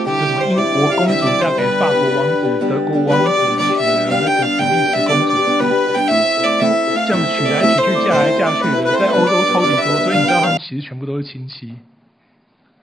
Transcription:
0.05 G2 D3 G3 C4 E4 G4
0.40 G3 C4 E4 G4 C5
0.56 G2 D3 G3 C4 E4 G4 D5
0.91 G3 C4 E4 G4 F5
1.07 G2 D3 G3 C4 E4 G4 E5
1.24 D5
1.41 G3 C4 E4 C5
1.45 G4
1.57 G2 D3 G3 B3 D4 G4 B4
1.91 G3 B3 D4 G4
2.07 G2 D3 G3 B3 D4 G4
2.43 G3 B3 D4 G4
2.60 G2 D3 G3 B3 D4 G4
2.93 G3 B3 D4 G4
3.08 G2 D3 G3 B3 D4 G4 B4
3.19 G3 B3 D4 G4
3.26 D5
3.37 G3 B3 D4 G4
3.44 G3 B3 D4 G4
3.58 G2 D3 G3 B3 D4 G4 D5
3.69 G3 B3 D4 G4
3.76 E5
3.86 G3 B3 D4 G4
3.93 G3 B3 D4 G4
4.08 G2 D3 G3 B3 D4 G4 F5
4.19 G3 B3 D4 G4
4.27 G5
4.36 G3 B3 D4 G4
4.42 G3 B3 D4 F5
4.46 G4
4.59 G2 D3 G3 B3 D4 G4 G5
4.68 G3 B3 D4 G4
4.86 G3 B3 D4 G4
4.93 G3 B3 D4 E5
4.97 G4
5.08 G2 D3 G3 B3 D4 D5
5.12 G4
5.19 G3 B3 D4 G4
5.28 D5
5.36 G3 B3 D4 G4
5.45 G3 B3 D4 G4
5.59 G2 D3 G3 B3 D4 G4 B4
5.69 G3 B3 D4 G4
5.86 G3 B3 D4 G4
5.94 G3 B3 D4 G4 G5
6.08 A2 E3 A3 C4 E4 E5
6.12 A4
6.20 C4 E4 A4
6.37 A3 C4 E4 A4
6.43 A3 C4 E4 D5
6.48 A4
6.59 A2 E3 A3 C4 E4 A4 E5
6.71 A3 C4 E4 A4
6.88 A3 C4 E4 A4
6.94 A3 C4 E4 A4 F5
7.11 A2 E3 A3 C4 E4 A4 E5
7.21 A3 C4 E4 A4
7.39 A3 C4 E4 A4
7.45 A3 C4 D5
7.50 E4 A4
7.60 A2 E3 A3 C4 E4 A4 E5
7.73 A3 C4 E4 A4
7.78 C5
7.88 A3 C4 E4 A4
7.95 A3 C4 E4 A4 D5
8.10 A2 E3 A3 C4 E4 C5
8.14 A4
8.21 A3 C4 E4 A4
8.38 A3 C4 E4 A4
8.45 A3 C4 E4 D5
8.49 A4
8.60 A2 E3 A3 C4 E4 A4 B4
8.72 A3 C4 E4 A4 B4
8.84 B4
8.89 A3 C4 E4 A4
8.94 C5
8.98 A3 C4 E4 A4
9.10 G2 D3 G3 B4
9.15 B3 D4 B4
9.22 G3 B3 B4
9.27 D5
9.40 G3 B3 D4 B4
9.48 G3 B3 D4 B4
9.59 D5
9.63 G2 D3 G3 B3 D4 B4
9.73 G3 B3 D4 B4
9.78 E5
9.89 G3 B3 D4 B4
9.97 G3 B3 D4 B4
10.09 G2 F5
10.14 D3 G3 B3 D4 B4 F5
10.24 G3 B3 D4 B4
10.28 G5
10.41 G3 B3 D4 B4 F5
10.47 G3 B3 D4 F5
10.52 B4

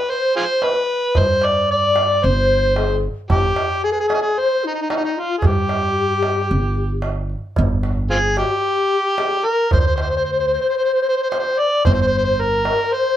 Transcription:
Already playing: B4
0.09 C5, darbuka ka
0.35 F4 G#4 C5
0.62 B4 C5, darbuka tek
0.74 B4
1.15 G2 C5, darbuka dum
1.29 darbuka ka
1.42 D5, darbuka tek
1.69 D5, darbuka ka
1.83 darbuka ka
1.96 darbuka tek
2.23 G1 C5, darbuka ka
2.76 G#4, darbuka tek
3.29 G1 G4, darbuka dum
3.43 darbuka ka
3.56 darbuka tek
3.83 G#4, darbuka ka
3.92 G#4 B4
3.97 G#4, darbuka ka
4.08 G#4, darbuka tek
4.14 G#4
4.22 G#4
4.37 C5, darbuka ka
4.64 D#4
4.74 D#4
4.81 D#4
4.89 D#4, darbuka tek
4.97 D#4
5.04 D#4
5.17 F4
5.38 G#4, darbuka dum
5.44 G2 G4
5.56 darbuka ka
5.69 darbuka tek
5.83 darbuka ka
5.95 darbuka ka
6.09 darbuka ka
6.23 darbuka tek
6.49 G1, darbuka ka
6.75 darbuka ka
7.02 darbuka tek
7.30 darbuka ka
7.56 G1, darbuka dum
7.83 darbuka tek
8.10 C4 F4 G#4
8.37 F#4 G4, darbuka tek
8.53 G4
9.18 G#4, darbuka tek
9.45 A#4
9.71 D2 C5, darbuka dum
9.77 C5 D5
9.85 C5
9.96 C5, darbuka tek
10.01 C5
10.10 C5
10.17 C5
10.24 C5
10.32 C5
10.39 C5, darbuka ka
10.47 C5
10.53 C5
10.61 C5
10.69 C5
10.77 C5
10.84 C5
10.94 C5
11.02 C5
11.09 C5
11.16 C5
11.23 C5
11.30 C5, darbuka tek
11.39 C5
11.59 D5
11.85 G1 C5, darbuka dum
11.93 C5
12.02 C5
12.07 C5
12.14 C5
12.24 C5
12.35 C5
12.40 A#4
12.53 darbuka ka
12.65 darbuka tek
12.93 C5

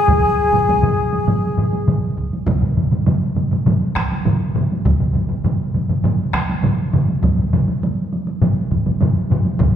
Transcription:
Already playing: G#4
0.08 taiko, taiko low-mid, taiko mid, taiko high
0.53 taiko low-mid, taiko mid, taiko high
0.68 taiko, taiko high
0.82 taiko low-mid, taiko mid
1.13 taiko high
1.27 taiko low-mid, taiko mid, taiko high
1.57 taiko low-mid, taiko mid, taiko high
1.73 taiko high
1.88 taiko low-mid, taiko mid, taiko high
2.17 taiko
2.33 taiko high
2.47 taiko, taiko low-mid, taiko mid, taiko high
2.61 taiko low-mid, taiko mid
2.77 taiko low-mid, taiko mid, taiko high
2.92 taiko low-mid, taiko mid, taiko high
3.06 taiko low-mid, taiko mid, taiko high
3.36 taiko low-mid, taiko mid, taiko high
3.51 taiko low-mid, taiko mid, taiko high
3.66 taiko low-mid, taiko mid, taiko high
3.95 taiko rim, taiko, taiko high
4.12 taiko high
4.26 taiko low-mid, taiko mid, taiko high
4.55 taiko low-mid, taiko mid, taiko high
4.72 taiko high
4.85 taiko, taiko low-mid, taiko mid, taiko high
5.00 taiko low-mid, taiko mid
5.15 taiko low-mid, taiko mid, taiko high
5.29 taiko low-mid, taiko mid
5.44 taiko low-mid, taiko mid, taiko high
5.74 taiko low-mid, taiko mid, taiko high
5.89 taiko low-mid, taiko mid, taiko high
6.04 taiko low-mid, taiko mid, taiko high
6.33 taiko rim, taiko, taiko high
6.49 taiko high
6.63 taiko low-mid, taiko mid, taiko high
6.93 taiko low-mid, taiko mid, taiko high
7.09 taiko high
7.23 taiko, taiko low-mid, taiko mid, taiko high
7.38 taiko low-mid, taiko mid
7.53 taiko low-mid, taiko mid, taiko high
7.68 taiko high
7.83 taiko high
8.13 taiko high
8.27 taiko high
8.41 taiko low-mid, taiko mid, taiko high
8.71 taiko, taiko low-mid, taiko mid, taiko high
8.86 taiko low-mid, taiko mid, taiko high
9.01 taiko low-mid, taiko mid, taiko high
9.30 taiko low-mid, taiko mid, taiko high
9.45 taiko high
9.59 taiko, taiko low-mid, taiko mid, taiko high

